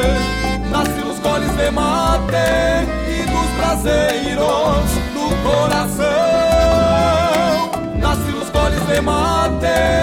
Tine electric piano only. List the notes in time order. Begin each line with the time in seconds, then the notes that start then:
0.01 G3 B3 C#4 E4
0.07 A4
2.46 G3 A#3 C#4 E4 A#4
3.26 F#3 A3 B3 D4
3.31 A4
6.50 F#3 B3 D4 E4
6.56 G#4
8.95 F3 A#3 C4 D#4 G4
9.74 E3 A3 B3 D4
9.80 F#4